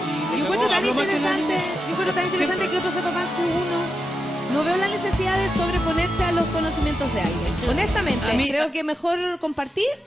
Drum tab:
HH |----------------|----------------|----------------|x-x-x-x-x-x-x-x-|
SD |----------------|----------------|----------------|----o--o----o---|
BD |----------------|----------------|----------------|o-----o-o-o-----|

HH |x-x-x-x-x-x-x-x-|
SD |----o--o----o---|
BD |o-----o-o-o-----|